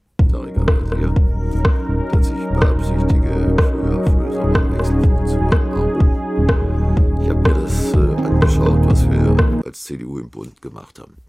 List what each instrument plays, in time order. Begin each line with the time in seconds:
0.20 analog synth bass D#1, analog synth pad F#3 C#4 D#4 A#4, kick
0.57 analog synth bass D#1
0.68 kick, cross-stick
0.81 analog synth bass D#1
0.92 cross-stick
1.16 analog synth bass D#1, kick
1.54 analog synth bass D#1
1.65 kick, cross-stick
1.89 analog synth bass D#1
2.13 analog synth bass D#1, kick
2.50 analog synth bass D#1
2.61 kick, cross-stick
2.75 analog synth bass D#1
3.10 analog synth bass D#1, kick
3.47 analog synth bass D#1
3.58 kick, cross-stick
3.83 analog synth bass D#1
4.07 analog synth bass D#1, analog synth pad G#4, kick
4.44 analog synth bass D#1
4.55 kick, cross-stick
4.68 analog synth bass D#1
4.79 cross-stick
5.03 analog synth bass D#1, kick
5.41 analog synth bass D#1
5.52 kick, cross-stick
5.76 analog synth bass D#1
6.00 analog synth bass D#1, kick
6.37 analog synth bass D#1
6.49 kick, cross-stick
6.61 analog synth bass D#1
6.97 analog synth bass D#1, kick
7.34 analog synth bass D#1
7.45 kick, cross-stick
7.70 analog synth bass D#1
7.93 analog synth bass D#1, handpan D#3, analog synth pad F3 C4 D#4 G#4, kick
8.18 handpan C4
8.31 analog synth bass D#1
8.42 handpan D#3, kick, cross-stick
8.55 analog synth bass D#1
8.66 handpan A#3, cross-stick
8.90 analog synth bass D#1, handpan A#2, kick
9.03 handpan D#3
9.27 analog synth bass D#1, handpan F3
9.39 kick, cross-stick
9.52 handpan A#3